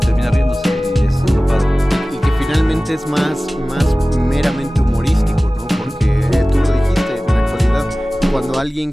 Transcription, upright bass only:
0.03 G#1
0.96 F1
1.28 F#1
2.23 A1
2.55 A1
3.81 E1
4.76 E1
5.08 G#1
6.01 F1
6.33 F#1
7.29 A1
7.60 A1

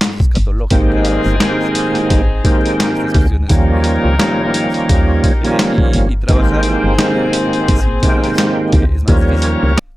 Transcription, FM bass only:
0.36 G1
0.71 G#1
1.26 G1
2.11 G#1
3.15 D2
3.50 D#2
4.05 C#2
4.90 D#2
5.94 G1
6.29 G#1
6.84 G1
7.69 G#1
8.73 D2
9.08 D#2
9.63 C#2

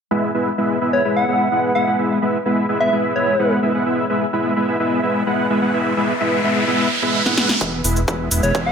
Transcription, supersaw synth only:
0.11 G#3 B3 E4 B4 E5
0.34 G#3 B3 E4 B4 E5
0.58 G#3 B3 E4 B4 E5
0.81 G#3 B3 E4 B4 E5
0.93 G#3 B3 E4 B4 E5
1.05 G#3 B3 E4 B4 E5
1.28 G#3 B3 E4 B4 E5
1.52 G#3 B3 E4 B4 F#5
1.75 G#3 B3 E4 B4 E5
1.87 G#3 B3 E4 B4 F#5
1.99 G#3 B3 E4 B4 E5
2.22 G#3 B3 E4 B4 E5
2.45 G#3 B3 E4 B4 E5
2.69 G#3 B3 E4 B4 E5
2.81 G#3 B3 E4 B4 E5
2.92 G#3 B3 E4 B4 E5
3.16 G#3 B3 E4 B4 E5
3.39 G#3 B3 E4 B4 F#5
3.63 G#3 B3 E4 B4 E5
3.74 G#3 B3 E4 B4 F#5
3.86 G#3 B3 E4 B4 E5
4.10 G#3 B3 E4 B4 E5
4.33 G#3 B3 E4 B4 E5
4.56 G#3 B3 E4 B4 E5
4.68 G#3 B3 E4 B4 E5
4.80 G#3 B3 E4 B4 E5
5.03 G#3 B3 E4 B4 E5
5.27 G#3 B3 E4 B4 F#5
5.50 G#3 B3 E4 B4 E5
5.62 G#3 B3 E4 B4 F#5
5.74 G#3 B3 E4 B4 E5
5.97 G#3 B3 E4 B4 E5
6.20 G#3 B3 E4 B4 E5
6.44 G#3 B3 E4 B4 E5
6.56 G#3 B3 E4 B4 E5
6.67 G#3 B3 E4 B4 E5
7.02 G#3 B3 E4 B4 E5
7.26 G#3 B3 E4 B4 F#5
7.38 G#3 B3 E4 B4 F#5
7.61 G#3 B3 E4 B4 E5
7.84 G#3 B3 E4 B4 E5
8.08 G#3 B3 E4 B4 E5
8.31 G#3 B3 E4 B4 E5
8.43 G#3 B3 E4 B4 E5
8.55 G#3 B3 E4 B4 E5

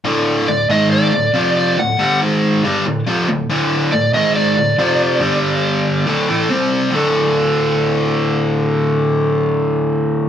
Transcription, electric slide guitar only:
0.48 D5
0.71 D#5
0.92 D5
1.57 D5
1.79 F#5
3.93 D5
4.14 D#5
4.35 D5

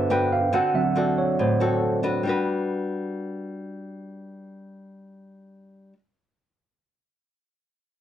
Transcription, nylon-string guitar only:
Already playing: D3
0.10 D4 F#4 B4
0.53 D3 C4 F#4 A4
0.96 C4 F#4 A4
1.39 A2
1.60 C4 F#4 A4
2.03 D4 F#4 B4
2.23 G3 D4 F#4
2.29 B4

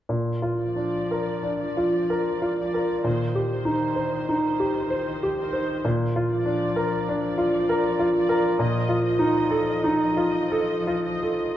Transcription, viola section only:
0.61 F3 D5
1.62 F3 D5
2.59 F3 D5
3.05 D#3 C5
3.52 D#3 C5
4.46 D#3 C5
5.38 D#3 C5
6.30 F3 D5
7.22 F3 D5
8.15 F3 D5
8.60 F3 D#5
9.06 F3 D#5
10.01 F3 D#5
11.04 F3 D#5

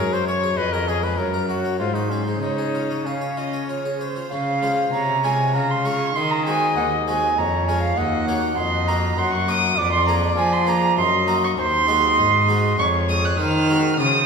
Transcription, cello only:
Already playing: F#2
0.58 F2
1.18 F#2
1.80 G#2
2.43 C#3
4.32 C#3
4.93 C3
5.54 C#3
6.15 D#3
6.77 D#2
7.38 F2
7.98 D#2
8.58 F2
9.18 F#2
9.78 F2
10.38 F3
10.98 F#2
11.58 D#2
12.18 G#2
12.79 F2
13.39 D#3
14.00 C#3

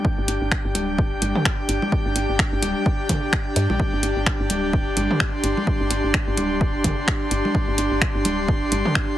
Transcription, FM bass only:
0.18 G1
0.28 G1
0.42 G1
0.65 G1
0.75 D1
1.12 F1
1.22 G1
1.69 G1
2.06 G1
2.16 G1
2.29 G1
2.53 G1
2.62 D1
3.56 G2
3.70 A#1
3.93 G1
4.03 G1
4.17 G1
4.40 G1
4.50 D1
4.87 F1
4.97 G1
5.44 G1
5.81 G1
5.91 G1
6.04 G1
6.28 G1
6.38 D1
6.75 F1
6.84 G1
7.31 G1
7.68 G1
7.78 G1
7.92 G1
8.15 G1
8.25 D1
8.62 F1
8.72 G1

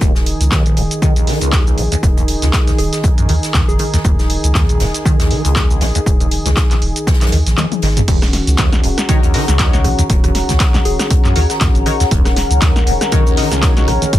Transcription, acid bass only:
0.01 D#2
0.52 D#2
0.66 D#1
0.77 D#3
1.02 D#3
1.16 D#2
1.27 D#3
1.41 C#2
1.53 D#2
1.67 C#2
1.78 D#3
1.92 D#2
2.03 D#2
2.17 D#2
2.42 C#2
2.68 C#2
3.04 D#2
3.18 F#2
3.29 D#3
3.54 D#2
3.79 D#3
3.94 D#2
4.05 D#2
4.55 D#2
4.69 D#1
4.80 D#3
5.05 D#3
5.20 D#2
5.31 D#3
5.45 C#2
5.56 D#2
5.70 C#2
5.81 D#3
5.95 D#2
6.06 D#2
6.20 D#2
6.46 C#2
6.71 C#2
7.07 D#2
7.21 F#2
7.32 D#3
7.58 D#2
7.83 D#3
7.97 D#2
8.08 D#2
8.58 D#2
8.73 D#1
8.84 D#3
9.09 D#3
9.23 D#2
9.34 D#3
9.48 C#2
9.59 D#2
9.73 C#2
9.84 D#3
9.99 D#2
10.10 D#2
10.24 D#2
10.49 C#2
10.74 C#2
11.10 D#2
11.25 F#2
11.36 D#3
11.61 D#2
11.86 D#3
12.00 D#2
12.11 D#2
12.62 D#2
12.76 D#1
12.87 D#3
13.12 D#3
13.26 D#2
13.37 D#3
13.52 C#2
13.63 D#2
13.77 C#2
13.88 D#3
14.02 D#2
14.13 D#2

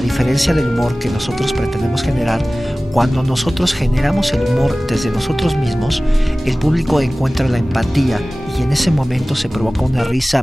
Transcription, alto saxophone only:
0.09 C#4
0.47 A#4
0.83 G#4
1.31 G4
1.81 F4
2.04 D4
3.97 D4
4.34 B4
4.70 G#4
5.18 G4
5.65 F4
5.90 D#4
8.07 G#4
8.33 G4
9.99 A#4

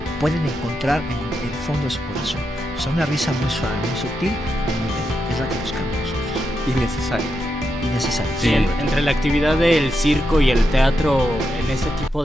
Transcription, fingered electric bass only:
0.06 G1
0.27 G1
0.90 D2
1.11 B1
1.32 G1
1.53 F1
1.74 G1
2.16 D2
2.37 B1
2.79 A1
2.99 G1
3.21 G1
3.42 A1
3.63 A1
4.26 E2
4.47 C2
4.88 G1
5.10 A1
5.41 B1
5.72 C2
5.94 E2
6.15 C2
6.77 G1
6.99 G1
7.61 D2
7.83 B1
8.25 F1
8.46 G1
8.77 A1
9.09 B1
9.30 D2
9.51 B1
10.14 A1
10.35 A1
10.98 E2
11.19 C2
11.61 G1
11.82 A1

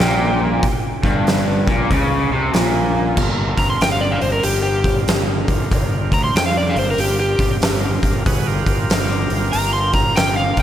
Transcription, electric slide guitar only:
Already playing: G5
3.59 A#5
3.70 C6
3.82 G5
3.92 F5
4.01 D5
4.12 F5
4.22 C5
4.33 A#4
4.44 G4
4.63 G4
6.14 A#5
6.24 C6
6.36 G5
6.46 F5
6.57 D5
6.70 F5
6.79 C5
6.91 A#4
7.00 G4
7.20 G4
9.52 A#5
9.73 C6
9.94 A#5
10.16 G5
10.37 F5

